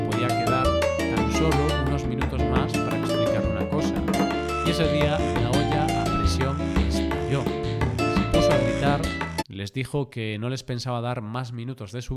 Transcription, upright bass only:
0, 0, Header, 1, 2, 480
1, 0, Start_track
1, 0, Key_signature, -1, "minor"
1, 0, Tempo, 349650
1, 163, Time_signature, 4, 2, 24, 8
1, 12946, End_track
2, 0, Start_track
2, 0, Title_t, "Upright bass"
2, 0, Program_c, 0, 32
2, 0, Note_on_c, 0, 33, 90
2, 805, Note_off_c, 0, 33, 0
2, 883, Note_on_c, 0, 40, 93
2, 1551, Note_off_c, 0, 40, 0
2, 1596, Note_on_c, 0, 38, 87
2, 2718, Note_off_c, 0, 38, 0
2, 2797, Note_on_c, 0, 38, 102
2, 3468, Note_off_c, 0, 38, 0
2, 3513, Note_on_c, 0, 33, 87
2, 4637, Note_off_c, 0, 33, 0
2, 4719, Note_on_c, 0, 40, 97
2, 5389, Note_off_c, 0, 40, 0
2, 5441, Note_on_c, 0, 38, 87
2, 6563, Note_off_c, 0, 38, 0
2, 6631, Note_on_c, 0, 41, 92
2, 7307, Note_off_c, 0, 41, 0
2, 7358, Note_on_c, 0, 33, 86
2, 8483, Note_off_c, 0, 33, 0
2, 8563, Note_on_c, 0, 40, 100
2, 9234, Note_off_c, 0, 40, 0
2, 9280, Note_on_c, 0, 38, 80
2, 10405, Note_off_c, 0, 38, 0
2, 10478, Note_on_c, 0, 33, 93
2, 11152, Note_off_c, 0, 33, 0
2, 11198, Note_on_c, 0, 33, 92
2, 12323, Note_off_c, 0, 33, 0
2, 12397, Note_on_c, 0, 40, 95
2, 12946, Note_off_c, 0, 40, 0
2, 12946, End_track
0, 0, End_of_file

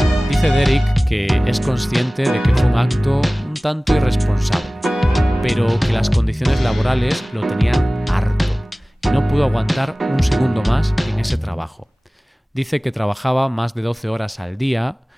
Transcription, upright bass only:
0, 0, Header, 1, 2, 480
1, 0, Start_track
1, 0, Key_signature, 5, "minor"
1, 0, Tempo, 645161
1, 963, Time_signature, 4, 2, 24, 8
1, 9755, End_track
2, 0, Start_track
2, 0, Title_t, "Upright bass"
2, 0, Program_c, 0, 32
2, 0, Note_on_c, 0, 30, 90
2, 200, Note_off_c, 0, 30, 0
2, 244, Note_on_c, 0, 32, 94
2, 453, Note_off_c, 0, 32, 0
2, 484, Note_on_c, 0, 32, 101
2, 693, Note_off_c, 0, 32, 0
2, 717, Note_on_c, 0, 39, 96
2, 929, Note_off_c, 0, 39, 0
2, 964, Note_on_c, 0, 32, 114
2, 1383, Note_off_c, 0, 32, 0
2, 1821, Note_on_c, 0, 35, 92
2, 2120, Note_off_c, 0, 35, 0
2, 2164, Note_on_c, 0, 32, 96
2, 2493, Note_off_c, 0, 32, 0
2, 2883, Note_on_c, 0, 32, 107
2, 3302, Note_off_c, 0, 32, 0
2, 3740, Note_on_c, 0, 30, 91
2, 4039, Note_off_c, 0, 30, 0
2, 4084, Note_on_c, 0, 32, 92
2, 4293, Note_off_c, 0, 32, 0
2, 4324, Note_on_c, 0, 32, 97
2, 4533, Note_off_c, 0, 32, 0
2, 4556, Note_on_c, 0, 39, 94
2, 4769, Note_off_c, 0, 39, 0
2, 4804, Note_on_c, 0, 32, 104
2, 5222, Note_off_c, 0, 32, 0
2, 5661, Note_on_c, 0, 35, 83
2, 5960, Note_off_c, 0, 35, 0
2, 6005, Note_on_c, 0, 32, 87
2, 6334, Note_off_c, 0, 32, 0
2, 6725, Note_on_c, 0, 32, 103
2, 7143, Note_off_c, 0, 32, 0
2, 7582, Note_on_c, 0, 30, 85
2, 7880, Note_off_c, 0, 30, 0
2, 7924, Note_on_c, 0, 32, 96
2, 8133, Note_off_c, 0, 32, 0
2, 8163, Note_on_c, 0, 32, 87
2, 8373, Note_off_c, 0, 32, 0
2, 8404, Note_on_c, 0, 39, 89
2, 8613, Note_off_c, 0, 39, 0
2, 9755, End_track
0, 0, End_of_file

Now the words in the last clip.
Dice Derek que es consciente de que fue un acto un tanto irresponsable, pero que las condiciones laborales lo tenían harto y no pudo aguantar un segundo más en ese trabajo. Dice que trabajaba más de 12 horas al día,